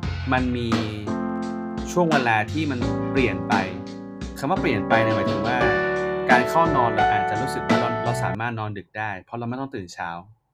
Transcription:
<<
  \new Staff \with { instrumentName = "Grand piano" } { \time 4/4 \key f \lydian \tempo 4 = 86 r1 | r2. <e' cis''>4 | \key d \major <fis' d''>4 <a' e''>4 <a' fis''>4 <a' e''>4 | }
  \new Staff \with { instrumentName = "Grand piano" } { \time 4/4 \key f \lydian r4. <f a c'>4. r4 | <g b cis'>2~ <g b cis'>8 <g b cis'>8 r4 | \key d \major <e fis d'>4. <e fis d'>8 r2 | }
  \new Staff \with { instrumentName = "Fingered electric bass" } { \clef bass \time 4/4 \key f \lydian f,,2~ f,,8 a,,4 g,,8 | a,,2~ a,,8 cis,4 cis,8 | \key d \major d,4. a,,4 d,8 a,,8 b,,8 | }
  \new DrumStaff \with { instrumentName = "Drums" } \drummode { \time 4/4 <cymc bd>8 <hh bd>8 <hc hh sn>8 hh8 hh8 <hh bd>8 <hc hh sn>8 hho8 | <hh bd>8 <hh bd sn>8 <hc hh sn>8 hh8 <hh bd>8 <hh bd>8 sn16 sn16 sn16 sn16 | <cymc bd>8 hh8 <hc hh sn>8 <hh bd>8 <hh bd>8 hh8 <hc hh sn>8 hh8 | }
>>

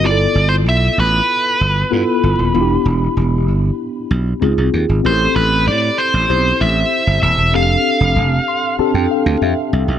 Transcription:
<<
  \new Staff \with { instrumentName = "Lead electric guitar" } { \time 4/4 \key a \minor \tempo 4 = 96 \tuplet 3/2 { d''4 c''8 } e''8 b'2~ b'8~ | b'2. r4 | c''8 b'8 d''8 c''4 e''4 e''8 | f''2 r2 | }
  \new Staff \with { instrumentName = "Tine electric piano" } { \time 4/4 \key a \minor << { r1 | r1 | r1 | r4. c'''8 a''16 g''16 f''8 e''8 e''8 | } \\ { <b e' f' g' a'>4. r4. <b e' f' a'>4 | <b d' e' f' g'>4. r4. <c' ees' f' aes'>4 | <c' e' g' a' bes'>4. r8 <c' e' g' c''>4. r8 | <c' d' g' a'>4. r8 <c' d' g' a'>4. r8 | } >> }
  \new Staff \with { instrumentName = "Slap bass" } { \clef bass \time 4/4 \key a \minor g,,8 g,,8 b,,8 a,,8 r8 g,,8 g,16 r16 g,,16 ees,,16 | e,,8 e,,8 e,,8 g,,8 r8 b,,8 des,16 c,16 ees,16 aes,,16 | a,,8 a,,8 a,8 r16 a,,16 b,,8 a,,8 r16 g,,16 ees,,16 e,,16 | f,,8 r16 f,,16 f,,8 r8. f,16 r16 d,16 f,16 r16 c,16 b,,16 | }
>>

